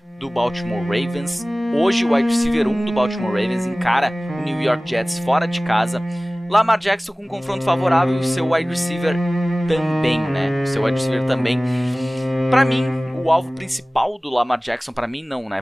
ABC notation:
X:1
M:3/4
L:1/8
Q:1/4=53
K:Fphr
V:1 name="Cello" clef=bass
F,2 B,2 A, G, | F, E, F,3 z | C,2 F,2 E, D, | C, _C, =C,3 z |]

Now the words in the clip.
do Baltimore Ravens. Hoje, o wide receiver 1 do Baltimore Ravens encara o New York Jets fora de casa. Lamar Jackson com um confronto favorável e seu wide receiver também, né? O seu wide receiver também. Para mim, o alvo principal do Lamar Jackson, para mim não, né?